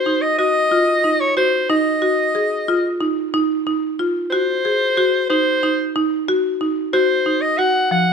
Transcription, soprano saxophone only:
0.00 0.23 C5 medium
0.22 0.38 D#5 medium
0.38 1.22 D#5 loud
1.20 1.36 C#5 medium
1.37 1.67 C5 medium
1.70 2.97 D#5 medium
4.30 5.25 C5 medium
5.30 5.91 C5 medium
6.93 7.43 C5 medium
7.41 7.60 D#5 medium
7.58 7.91 F#5 loud
7.92 8.13 F#5 medium

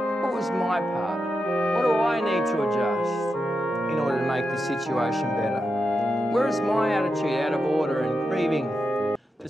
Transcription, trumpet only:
0.00 0.32 C5 medium
0.32 1.06 A#4 medium
1.07 2.18 D#5 loud
2.20 2.57 C#5 loud
2.57 3.32 C5 medium
3.33 4.05 C#5 medium
4.10 4.84 G#5 medium
4.85 5.59 G5 medium
5.61 6.38 F5 medium
6.37 6.74 D#5 medium
6.74 7.10 C5 medium
7.11 7.67 A#4 medium
7.84 7.93 D#5 medium
7.92 8.00 D5 medium
7.98 8.59 D#5 medium
8.60 9.16 D#5 medium

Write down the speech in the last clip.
What was my part? What do I need to adjust in order to make this situation better? Where is my attitude out of order and grieving the